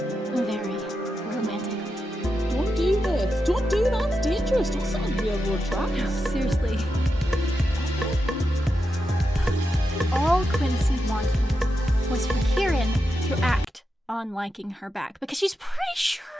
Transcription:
0.00 0.11 A3 medium
0.00 0.11 D4 medium
0.00 0.11 E4 medium
0.00 0.10 F4 medium
0.00 0.11 G4 medium
0.00 0.33 C5 loud
0.08 2.22 F3 medium
0.08 0.95 G#3 medium
0.08 2.22 G#3 medium
0.08 0.96 D#4 medium
0.08 2.22 D#4 medium
0.08 0.96 F4 medium
0.08 4.34 G4 medium
0.08 0.97 G4 medium
0.08 0.97 C5 medium
0.08 shaker medium
0.25 shaker soft
0.36 0.62 C5 loud
0.36 shaker medium
0.52 shaker medium
0.64 0.89 G4 medium
0.64 shaker medium
0.79 shaker soft
0.90 1.67 G4 medium
0.90 shaker loud
1.06 shaker medium
1.17 shaker medium
1.32 shaker medium
1.42 2.09 G#3 medium
1.42 2.09 D#4 medium
1.42 2.10 F4 medium
1.42 2.10 G4 medium
1.42 2.11 C5 medium
1.42 shaker medium
1.59 shaker soft
1.70 shaker medium
1.86 shaker soft
1.97 shaker medium
2.13 shaker medium
2.22 4.34 A1 medium
2.22 3.10 A3 medium
2.22 4.36 A3 medium
2.22 2.31 B3 medium
2.22 4.36 C4 medium
2.22 2.64 F4 medium
2.22 3.11 G4 medium
2.22 3.12 B4 medium
2.22 3.11 E5 medium
2.22 shaker medium
2.30 3.13 C4 medium
2.40 shaker medium
2.50 shaker medium
2.66 3.02 A4 medium
2.66 shaker medium
2.78 shaker medium
2.93 shaker medium
3.04 3.30 D5 medium
3.04 cross-stick medium
3.04 shaker loud
3.20 shaker medium
3.31 3.56 C5 loud
3.31 shaker medium
3.46 shaker medium
3.56 4.23 A3 medium
3.56 4.24 C4 medium
3.56 4.24 E4 medium
3.56 4.24 G4 medium
3.56 4.25 B4 medium
3.56 3.87 C5 loud
3.56 shaker loud
3.73 cross-stick medium
3.73 shaker soft
3.85 4.14 D5 loud
3.85 shaker medium
4.00 cross-stick medium
4.00 shaker soft
4.11 4.65 E5 loud
4.11 shaker medium
4.27 shaker medium
4.36 6.48 E1 medium
4.36 6.50 E3 medium
4.36 5.24 G3 medium
4.36 6.50 G3 medium
4.36 5.24 D4 medium
4.36 6.50 D4 medium
4.36 5.25 E4 medium
4.36 6.50 F#4 medium
4.36 5.25 F#4 medium
4.36 5.26 B4 medium
4.36 shaker medium
4.54 shaker soft
4.65 shaker medium
4.80 shaker medium
4.92 shaker medium
5.07 shaker soft
5.18 cross-stick medium
5.18 shaker loud
5.34 shaker medium
5.45 shaker medium
5.60 shaker medium
5.70 6.37 G3 medium
5.70 6.38 D4 medium
5.70 6.38 E4 medium
5.70 6.39 F#4 medium
5.70 6.39 C#5 loud
5.70 cross-stick medium
5.70 shaker medium
5.87 shaker soft
5.99 shaker medium
6.14 shaker soft
6.25 cross-stick loud
6.25 shaker medium
6.41 shaker medium
6.52 6.93 D2 loud
6.52 8.65 D3 medium
6.52 8.64 C4 medium
6.52 8.65 E4 medium
6.52 8.64 F4 medium
6.52 kick loud
6.52 shaker medium
6.68 shaker medium
6.79 shaker loud
6.94 7.31 D2 loud
6.94 shaker medium
7.06 kick loud
7.06 shaker medium
7.21 kick loud
7.21 shaker medium
7.33 7.58 C2 loud
7.33 cross-stick loud
7.33 shaker loud
7.48 shaker medium
7.59 8.03 D2 loud
7.59 kick loud
7.59 shaker medium
7.75 shaker medium
7.86 shaker loud
8.02 8.38 C2 medium
8.02 cross-stick medium
8.02 shaker medium
8.13 kick loud
8.13 shaker medium
8.29 cross-stick loud
8.29 shaker soft
8.40 8.65 D2 medium
8.40 shaker loud
8.56 shaker medium
8.67 9.07 F2 loud
8.67 10.79 F3 medium
8.67 10.79 D#4 medium
8.67 13.65 G4 medium
8.67 10.79 G#4 medium
8.67 kick loud
8.67 shaker medium
8.83 shaker medium
8.94 shaker loud
9.09 9.45 F2 loud
9.09 shaker medium
9.20 kick medium
9.20 shaker medium
9.35 kick loud
9.35 shaker medium
9.47 9.98 F2 loud
9.47 cross-stick loud
9.47 shaker loud
9.63 shaker medium
9.74 kick loud
9.74 shaker medium
9.89 shaker medium
10.00 10.26 D#2 loud
10.00 cross-stick loud
10.00 shaker loud
10.16 cross-stick medium
10.16 shaker medium
10.27 kick loud
10.27 shaker medium
10.43 10.54 D2 medium
10.43 shaker soft
10.54 10.80 D#2 medium
10.54 cross-stick loud
10.54 shaker medium
10.70 shaker medium
10.81 11.21 A1 loud
10.81 12.93 A3 medium
10.81 12.93 C4 medium
10.81 kick loud
10.81 shaker medium
10.97 shaker medium
11.08 shaker medium
11.23 11.60 A1 loud
11.23 shaker medium
11.34 kick loud
11.34 shaker medium
11.50 kick loud
11.50 shaker medium
11.61 11.87 G1 medium
11.61 cross-stick loud
11.61 shaker loud
11.77 shaker medium
11.88 12.29 A1 loud
11.88 kick loud
11.88 shaker medium
12.03 shaker medium
12.15 shaker loud
12.30 12.67 G1 medium
12.30 cross-stick loud
12.30 shaker medium
12.41 kick loud
12.41 shaker medium
12.57 cross-stick medium
12.57 shaker soft
12.68 12.94 A1 loud
12.68 shaker medium
12.84 shaker medium
12.95 13.36 E2 loud
12.95 13.65 E3 medium
12.95 13.65 D4 medium
12.95 13.65 F#4 medium
12.95 kick loud
12.95 shaker medium
13.11 shaker medium
13.22 shaker loud
13.37 13.65 E2 loud
13.37 shaker medium
13.49 kick loud
13.49 shaker medium

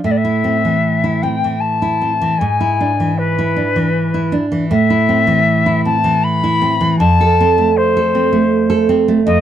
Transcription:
0.03 2.35 A2 medium
0.03 0.12 E5 medium
0.11 0.18 D5 medium
0.17 1.24 E5 medium
0.25 0.56 E4 soft
0.44 0.76 C4 soft
0.65 1.27 E3 soft
1.04 1.34 E4 soft
1.22 1.54 C4 soft
1.22 1.62 G5 medium
1.44 2.05 E3 soft
1.60 2.40 A5 medium
1.82 2.12 E4 soft
2.02 2.32 C4 soft
2.21 2.40 E3 soft
2.38 4.69 G#2 medium
2.38 3.19 G#5 medium
2.60 2.91 E4 soft
2.81 3.11 D4 soft
3.00 3.61 E3 soft
3.18 4.34 B4 medium
3.39 3.69 E4 soft
3.56 3.87 D4 soft
3.76 4.38 E3 soft
4.14 4.45 E4 soft
4.32 4.63 D4 medium
4.52 4.71 E3 soft
4.71 6.96 A2 medium
4.71 5.81 E5 medium
4.90 5.21 E4 soft
5.09 5.39 C4 soft
5.27 5.88 E3 soft
5.66 5.97 E4 soft
5.85 6.16 C4 medium
5.85 6.25 A5 medium
6.04 6.66 E3 soft
6.23 6.98 B5 medium
6.44 6.74 E4 soft
6.62 6.92 C4 medium
6.81 7.00 E3 medium
6.99 9.22 F2 medium
6.99 7.78 A5 loud
7.21 7.51 A4 medium
7.40 7.70 C4 medium
7.58 8.17 A3 medium
7.77 8.88 C5 medium
7.97 8.25 A4 medium
8.15 8.44 C4 medium
8.33 8.92 A3 medium
8.70 9.00 A4 medium
8.89 9.19 C4 medium
9.08 9.27 A3 medium
9.25 9.41 F2 medium
9.25 9.41 D#5 loud

